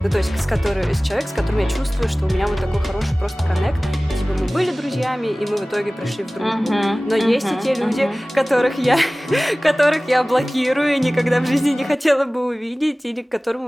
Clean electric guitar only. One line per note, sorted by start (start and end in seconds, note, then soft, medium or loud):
0.11 0.24 E4 medium
0.11 0.24 F#4 medium
0.11 0.24 A4 medium
0.11 0.24 C#5 medium
0.55 0.63 E4 medium
0.55 0.63 F#4 medium
0.55 0.63 A4 medium
0.55 0.63 C#5 medium
1.64 1.72 E4 medium
1.64 1.72 F#4 medium
1.64 1.72 A4 medium
1.64 1.72 C#5 medium
2.29 2.70 F#4 medium
2.29 2.70 G4 medium
2.29 2.70 A4 medium
2.29 2.70 D5 medium
2.73 2.87 F#4 medium
2.73 2.87 G4 medium
2.73 2.87 A4 medium
2.73 2.87 D5 medium
3.55 3.63 F#4 medium
3.55 3.63 G4 medium
3.55 3.63 A4 medium
3.55 3.63 D5 medium
3.82 3.90 F#4 medium
3.82 3.90 G4 medium
3.82 3.90 A4 medium
3.82 3.90 D5 medium
4.10 4.18 F#4 medium
4.10 4.18 G4 medium
4.10 4.18 A4 medium
4.10 4.18 D5 loud
4.47 4.60 B2 medium
4.47 4.60 D4 medium
4.47 4.60 E4 medium
4.47 4.60 F#4 medium
4.47 4.60 A4 medium
4.47 4.60 C#5 medium
4.91 4.99 B2 medium
4.91 4.99 D4 medium
4.91 4.99 E4 medium
4.91 4.99 F#4 medium
4.91 4.99 A4 medium
4.91 4.99 C#5 loud
6.00 6.09 B2 medium
6.00 6.09 D4 medium
6.00 6.09 E4 medium
6.00 6.09 F#4 medium
6.00 6.09 A4 medium
6.00 6.09 C#5 medium
6.65 7.06 C#4 medium
6.65 7.06 E4 medium
6.65 7.06 F#4 medium
6.65 7.06 A4 medium
7.10 7.23 C#4 medium
7.10 7.23 E4 medium
7.10 7.23 F#4 medium
7.10 7.23 A4 medium
7.91 7.99 C#4 medium
7.91 7.99 E4 medium
7.91 7.99 F#4 medium
7.91 7.99 A4 medium
8.56 8.69 C#4 medium
8.56 8.69 E4 medium
8.56 8.69 F#4 medium
8.56 8.69 A4 medium
8.83 8.96 D3 medium
8.83 8.96 C#4 medium
8.83 8.96 E4 medium
8.83 8.96 F#4 medium
8.83 8.96 A4 medium
9.28 9.36 D3 medium
9.28 9.36 C#4 medium
9.28 9.36 E4 medium
9.28 9.36 F#4 medium
9.28 9.36 A4 medium
10.37 10.45 D3 medium
10.37 10.45 C#4 medium
10.37 10.45 E4 medium
10.37 10.45 F#4 medium
10.37 10.45 A4 medium
11.02 11.42 E3 medium
11.02 11.42 B3 medium
11.02 11.42 D4 medium
11.02 11.42 F#4 medium
11.02 11.42 G4 medium
11.02 11.42 A4 medium
11.46 11.59 E3 medium
11.46 11.60 B3 medium
11.46 11.59 D4 medium
11.46 11.59 F#4 medium
11.46 11.59 G4 medium
11.46 11.60 A4 medium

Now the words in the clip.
Ну, то есть с которой, с человек, с которым я чувствую, что у меня вот такой хороший просто коннект. Типа мы были друзьями, и мы в итоге пришли в дружбу. Uh-huh, Но uh-huh, есть и те люди, uh-huh. которых я которых я блокирую и никогда в жизни не хотела бы увидеть, или к которым у